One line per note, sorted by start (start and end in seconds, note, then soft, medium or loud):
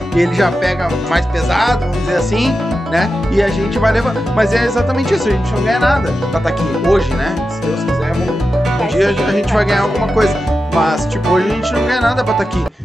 0.00 0.10 F#2 loud
0.00 0.12 D4 soft
0.00 0.11 F#4 medium
0.00 0.12 F#4 medium
0.12 0.46 B1 medium
0.12 0.62 B2 medium
0.12 0.49 B3 medium
0.25 0.37 A4 medium
0.36 0.51 D3 medium
0.36 0.51 B3 medium
0.36 0.52 D4 loud
0.36 0.50 F#4 loud
0.36 0.53 B4 medium
0.51 0.64 D4 soft
0.51 0.63 F#4 medium
0.51 0.76 D5 loud
0.64 0.98 F#1 medium
0.64 1.13 F#2 medium
0.64 1.01 F#4 medium
0.80 0.90 A4 medium
0.89 1.14 D3 medium
0.89 1.15 B3 medium
0.89 1.15 D4 loud
0.89 1.15 F#4 medium
0.89 1.15 B4 medium
1.04 1.14 B3 medium
1.16 1.50 B1 medium
1.16 1.65 B2 medium
1.16 1.53 B3 medium
1.30 1.65 F#4 medium
1.41 1.55 D3 medium
1.41 1.55 B3 medium
1.41 1.56 D4 loud
1.41 1.54 F#4 loud
1.41 1.67 B4 medium
1.55 1.68 D4 medium
1.55 1.67 F#4 medium
1.55 1.68 A4 medium
1.67 2.02 F#1 medium
1.67 2.17 F#2 medium
1.67 1.81 B4 loud
1.82 1.93 F#5 loud
1.93 2.18 D3 medium
1.93 2.18 B3 medium
1.93 2.19 D4 loud
1.93 2.19 F#4 medium
1.93 2.19 F#4 loud
2.07 2.20 D5 medium
2.18 2.53 A1 medium
2.18 2.69 A2 medium
2.18 2.33 B4 loud
2.33 2.44 A4 medium
2.44 2.70 E3 medium
2.44 2.70 A3 loud
2.44 2.70 C#4 medium
2.44 2.58 E4 medium
2.44 2.71 E4 loud
2.60 2.72 E4 medium
2.71 3.20 E2 medium
2.71 3.05 E2 loud
2.71 2.85 F#4 medium
2.86 2.98 E4 medium
2.97 3.22 E3 medium
2.97 3.22 A3 loud
2.97 3.22 C#4 medium
2.97 3.23 E4 medium
2.97 3.11 A4 medium
3.11 3.36 C#4 medium
3.23 3.40 A1 medium
3.23 3.60 A4 medium
3.37 3.73 C#4 medium
3.48 3.71 F#1 medium
3.48 3.73 E3 medium
3.48 3.73 A3 medium
3.48 3.74 C#4 medium
3.48 3.74 E4 medium
3.48 3.75 B4 medium
3.63 3.88 A4 medium
3.75 3.97 G1 medium
3.75 4.24 E2 medium
3.75 3.88 B4 medium
3.90 4.00 A4 medium
4.00 4.23 A1 medium
4.00 4.14 E3 medium
4.00 4.14 A3 medium
4.00 4.15 C#4 medium
4.00 4.13 E4 medium
4.00 4.27 A4 medium
4.14 4.27 C#4 soft
4.14 4.26 E4 medium
4.14 4.42 B4 medium
4.26 4.61 B1 medium
4.26 4.76 B2 medium
4.26 4.63 B3 medium
4.42 4.68 D5 medium
4.51 4.65 D3 medium
4.51 4.66 B3 medium
4.51 4.66 D4 medium
4.51 4.89 F#4 medium
4.51 4.64 F#4 loud
4.66 4.78 D4 soft
4.66 4.77 F#4 medium
4.66 4.79 B4 medium
4.78 5.27 F#2 medium
4.78 5.12 F#2 medium
4.78 4.93 D5 medium
4.95 5.06 B4 medium
5.03 5.17 D3 medium
5.03 5.18 B3 medium
5.03 5.18 D4 loud
5.03 5.16 F#4 loud
5.03 5.18 A4 medium
5.17 5.30 D4 soft
5.17 5.29 F#4 medium
5.17 5.30 B4 medium
5.30 5.64 B1 medium
5.30 5.79 B2 medium
5.30 5.67 B3 medium
5.44 5.69 F#4 medium
5.56 5.80 D3 medium
5.56 5.81 B3 medium
5.56 5.81 D4 medium
5.56 5.81 F#4 loud
5.56 5.93 B4 medium
5.70 6.05 F#4 medium
5.81 6.04 C#2 medium
5.81 6.31 F#2 medium
5.81 5.96 D5 loud
5.96 6.07 A4 loud
6.06 6.29 B1 medium
6.06 6.31 D3 medium
6.06 6.32 B3 medium
6.06 6.32 D4 loud
6.06 6.33 F#4 medium
6.06 6.32 F#4 loud
6.22 6.46 B4 loud
6.33 6.67 A1 medium
6.33 6.82 A2 medium
6.33 6.70 A4 medium
6.47 6.71 C#5 medium
6.58 6.72 E3 medium
6.58 6.73 A3 medium
6.58 6.73 C#4 loud
6.58 6.71 E4 medium
6.58 6.73 B4 medium
6.73 6.85 C#4 soft
6.73 6.84 E4 medium
6.73 6.86 B4 loud
6.84 7.19 E1 medium
6.84 7.34 E2 medium
6.84 6.98 C#5 loud
6.99 7.11 B4 medium
7.10 7.24 E3 medium
7.10 7.24 A3 medium
7.10 7.24 C#4 loud
7.10 7.23 E4 medium
7.10 7.25 A4 medium
7.24 7.37 C#4 soft
7.24 7.36 E4 medium
7.37 7.71 A1 loud
7.37 7.86 A2 medium
7.37 7.74 C#4 medium
7.51 7.86 A4 medium
7.62 7.87 E3 medium
7.62 7.87 A3 loud
7.62 7.88 C#4 loud
7.62 7.88 E4 loud
7.62 8.00 B4 medium
7.77 8.12 E4 medium
7.88 8.22 E1 medium
7.88 8.38 E2 medium
7.88 8.01 C#5 loud
8.02 8.13 A4 medium
8.14 8.27 E3 medium
8.14 8.28 A3 medium
8.14 8.28 C#4 medium
8.14 8.27 E4 loud
8.14 8.40 A4 medium
8.28 8.41 C#4 soft
8.28 8.40 E4 medium
8.28 8.55 B4 loud
8.40 8.74 B1 medium
8.40 8.89 B2 medium
8.40 8.77 B3 medium
8.53 8.80 D5 medium
8.65 8.79 D3 medium
8.65 8.75 B3 loud
8.65 8.79 B3 medium
8.65 8.80 D4 loud
8.65 8.75 F#4 medium
8.65 8.78 F#4 loud
8.65 8.78 B4 medium
8.65 8.76 D5 loud
8.65 8.76 F#5 loud
8.79 8.92 D4 medium
8.79 8.91 F#4 medium
8.79 8.92 B4 loud
8.92 9.26 F#1 medium
8.92 9.41 F#2 medium
8.92 9.06 D5 medium
9.06 9.17 B4 medium
9.17 9.31 D3 medium
9.17 9.27 B3 medium
9.17 9.31 B3 loud
9.17 9.32 D4 medium
9.17 9.27 F#4 medium
9.17 9.31 F#4 loud
9.17 9.31 B4 medium
9.17 9.27 D5 loud
9.17 9.28 F#5 loud
9.31 9.44 D4 soft
9.31 9.43 F#4 medium
9.31 9.43 D5 medium
9.43 9.78 B1 medium
9.43 9.93 B2 medium
9.43 9.81 B3 medium
9.58 10.72 F#4 medium
9.69 9.94 D3 medium
9.69 9.79 B3 medium
9.69 9.94 B3 medium
9.69 9.94 D4 medium
9.69 9.79 F#4 medium
9.69 9.95 F#4 loud
9.69 9.83 A4 medium
9.69 9.79 D5 medium
9.69 9.80 F#5 loud
9.84 9.93 B4 medium
9.94 10.30 F#1 medium
9.94 10.45 F#2 loud
9.94 10.08 B4 loud
10.09 10.20 F#5 loud
10.21 10.46 D3 loud
10.21 10.31 B3 medium
10.21 10.46 B3 loud
10.21 10.46 D4 loud
10.21 10.31 F#4 loud
10.21 10.46 F#4 loud
10.21 10.31 D5 loud
10.21 10.35 D5 loud
10.21 10.31 F#5 medium
10.35 10.70 F#5 loud
10.47 10.81 D2 medium
10.47 10.71 D3 medium
10.47 10.98 D4 medium
10.72 10.97 D3 medium
10.72 10.82 A3 loud
10.72 10.97 A3 medium
10.72 10.97 D4 loud
10.72 10.82 F#4 loud
10.72 11.26 F#4 medium
10.72 10.98 F#4 loud
10.72 10.83 D5 medium
10.72 10.83 A5 loud
10.87 11.11 B4 medium
10.98 11.32 A1 loud
10.98 11.48 A2 medium
10.98 11.66 D4 medium
11.12 11.48 B4 medium
11.23 11.37 D3 medium
11.23 11.34 A3 medium
11.23 11.38 A3 medium
11.23 11.38 D4 medium
11.23 11.34 F#4 medium
11.23 11.37 F#4 loud
11.23 11.39 F#4 medium
11.23 11.35 D5 medium
11.23 11.35 A5 loud
11.39 11.51 D4 medium
11.39 11.50 F#4 medium
11.39 11.49 A4 medium
11.50 11.84 D2 loud
11.50 11.74 D3 medium
11.50 11.63 A4 loud
11.63 11.73 E5 medium
11.74 11.89 D3 medium
11.74 11.85 A3 medium
11.74 11.89 A3 loud
11.74 11.90 D4 medium
11.74 11.86 F#4 medium
11.74 11.88 F#4 medium
11.74 11.89 D5 medium
11.74 11.86 D5 loud
11.74 11.86 A5 loud
11.89 12.02 D4 soft
11.89 12.01 F#4 medium
11.89 12.24 B4 medium
12.01 12.35 A1 medium
12.01 12.26 G2 medium
12.01 12.52 D4 medium
12.16 12.68 F#3 medium
12.26 12.52 A2 medium
12.26 12.37 A3 medium
12.26 12.41 F#4 medium
12.26 12.37 F#4 medium
12.26 12.38 D5 loud
12.26 12.38 A5 medium
12.41 12.68 F#4 medium
12.53 12.68 B1 medium
12.53 12.68 B2 medium
12.53 12.68 B3 medium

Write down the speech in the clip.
E ele já pega mais pesado, vamos dizer assim, né? E a gente vai levar. Mas é exatamente isso, a gente não ganha nada pra estar aqui hoje, né? Se Deus quiser, vamos. Um Vai dia sim, a gente vai ganhar alguma certo. coisa. Mas, tipo, hoje a gente não ganha nada pra estar aqui.